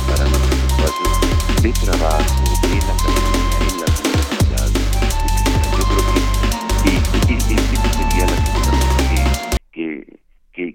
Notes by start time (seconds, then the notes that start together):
Already playing: C2 C6
0.08 snare
0.16 C2, closed hi-hat, cabasa
0.26 snare
0.34 snare, closed hi-hat, ride, cabasa
0.43 snare, cabasa
0.52 snare, closed hi-hat, cabasa
0.69 A#5, closed hi-hat, open hi-hat, ride
0.79 snare
0.87 C6, closed hi-hat, cabasa
0.96 closed hi-hat
1.05 F1, snare, closed hi-hat, ride
1.14 closed hi-hat, cabasa
1.22 D#1, snare, closed hi-hat, cabasa
1.31 kick, snare
1.40 F1, closed hi-hat, open hi-hat, ride
1.49 snare
1.58 F1, kick, closed hi-hat, cabasa
1.75 closed hi-hat, ride, cabasa
1.84 cabasa
1.93 snare, closed hi-hat, open hi-hat, cabasa
2.11 G#5, closed hi-hat, open hi-hat, ride
2.20 snare
2.28 C2 A#5, closed hi-hat, cabasa
2.37 closed hi-hat
2.46 F1, closed hi-hat, ride
2.55 closed hi-hat, cabasa
2.63 snare, closed hi-hat, cabasa
2.73 kick, snare
2.81 closed hi-hat, open hi-hat, ride
2.98 F1 C6, closed hi-hat, cabasa
3.08 snare, closed hi-hat
3.16 snare, closed hi-hat, open hi-hat, ride, cabasa
3.25 snare, closed hi-hat, cabasa
3.34 snare, closed hi-hat, cabasa
3.52 closed hi-hat, open hi-hat, ride, cabasa
3.61 snare
3.69 closed hi-hat, cabasa
3.79 closed hi-hat, cabasa
3.87 D#1, kick, snare, closed hi-hat, ride
3.96 closed hi-hat, cabasa
4.05 snare, closed hi-hat, open hi-hat, cabasa
4.09 snare, open hi-hat
4.14 kick, snare, open hi-hat
4.18 snare, open hi-hat
4.22 closed hi-hat, open hi-hat, ride
4.31 snare
4.40 G1 F3 A3 A#3 C4, kick, closed hi-hat, cabasa
4.58 closed hi-hat, ride, cabasa
4.67 cabasa
4.75 snare, closed hi-hat, open hi-hat, cabasa
4.93 G5, closed hi-hat, open hi-hat, ride
5.02 snare
5.11 D1 A5, closed hi-hat, cabasa
5.20 closed hi-hat
5.28 G1, closed hi-hat, ride
5.37 closed hi-hat, cabasa
5.46 snare, closed hi-hat, cabasa
5.55 kick, snare
5.63 closed hi-hat, open hi-hat, ride
5.73 D6, snare
5.81 G1 C6, closed hi-hat, cabasa
5.90 snare
5.99 snare, closed hi-hat, ride, cabasa
6.08 snare, cabasa
6.16 snare, closed hi-hat, cabasa
6.34 closed hi-hat, open hi-hat, ride
6.43 snare
6.52 A#5, closed hi-hat, cabasa
6.61 closed hi-hat
6.69 G1, snare, closed hi-hat, ride
6.79 closed hi-hat, cabasa
6.87 F1, snare, closed hi-hat, cabasa
6.96 kick, snare
7.05 G1, closed hi-hat, open hi-hat, ride
7.14 snare
7.22 G1, kick, closed hi-hat, cabasa
7.40 closed hi-hat, ride, cabasa
7.49 cabasa
7.58 snare, closed hi-hat, open hi-hat, cabasa
7.75 A5, closed hi-hat, open hi-hat, ride
7.84 snare
7.93 D1 A5, closed hi-hat, cabasa
8.02 closed hi-hat
8.11 G1, closed hi-hat, ride
8.20 closed hi-hat, cabasa
8.28 snare, closed hi-hat, cabasa
8.37 kick, snare
8.46 closed hi-hat, open hi-hat, ride
8.55 C6, snare
8.63 C2 F3 D4 D#4 A#4 A#5, closed hi-hat, cabasa
8.73 snare
8.81 snare, closed hi-hat, ride, cabasa
8.90 snare, cabasa
8.99 G5, snare, closed hi-hat, cabasa
9.17 F5, closed hi-hat, open hi-hat, ride
9.26 snare
9.34 closed hi-hat, cabasa
9.43 closed hi-hat
9.52 A#1, snare, closed hi-hat, ride